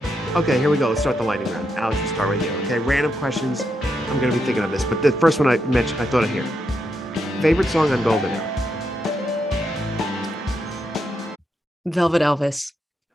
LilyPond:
<<
  \new Staff \with { instrumentName = "Clean electric guitar" } { \time 4/4 \key a \minor \tempo 4 = 126 b'8 a'4. d''8 c''4. | a'8 a'2. c''8 | b'8 a'8 g'4 a'2~ | a'2. r4 |
r4 g''8 e''4. d''16 d''8.~ | d''16 e''8. a''8 r2 r8 | }
  \new Staff \with { instrumentName = "Tonewheel organ" } { \time 4/4 \key a \minor r1 | r1 | r1 | r1 |
<a c' e' c''>1~ | <a c' e' c''>1 | }
  \new Staff \with { instrumentName = "Overdriven electric guitar" } { \time 4/4 \key a \minor <e a c'>1 | <e a c'>1 | <f a d'>1 | <f a d'>1 |
<e a c'>1 | <e a c'>1 | }
  \new Staff \with { instrumentName = "Distorted electric guitar" } { \clef bass \time 4/4 \key a \minor a,8 a,8 g8 r2 r8 | a,8 a,8 g8 r2 r8 | d8 d8 c'8 r2 r8 | d8 d8 c'8 r4. g8. d16 |
a,8 a,8 g8 r2 r8 | a,8 a,8 g8 r2 r8 | }
  \new Staff \with { instrumentName = "Fingered electric bass" } { \clef bass \time 4/4 \key a \minor a,,8 a,,8 g,8 r2 r8 | a,,8 a,,8 g,8 r2 r8 | d,8 d,8 c8 r2 r8 | d,8 d,8 c8 r4. g,8. d,16 |
a,,8 a,,8 g,8 r2 r8 | a,,8 a,,8 g,8 r2 r8 | }
  \new DrumStaff \with { instrumentName = "Drums" } \drummode { \time 4/4 <hh bd>8 hh8 <hh sn>8 hh8 <hh bd>8 hh8 <hh sn>8 hh8 | <hh bd>8 hh8 <hh sn>8 hh8 <hh bd>8 hh8 <hh sn>8 hh8 | <hh bd>8 hh8 <hh sn>8 hh8 <hh bd>8 hh8 <hh sn>8 hh8 | <hh bd>8 hh8 <hh sn>8 hh8 <hh bd>8 hh8 <hh sn>8 tommh16 bd16 |
<cymc bd>8 hh8 <hh sn>8 hh8 <hh bd>8 hh8 <hh sn>8 hh8 | <hh bd>8 hh8 <hh sn>8 hh8 <hh bd>8 hh8 <hh sn>8 hh8 | }
>>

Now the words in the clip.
Okay, here we go. Let's start the lightning round. Alex, we'll start with you. Okay, random questions. I'm going to be thinking of this, but the first one I mentioned, I thought of here. Favorite song on Golden Hour? Velvet Elvis.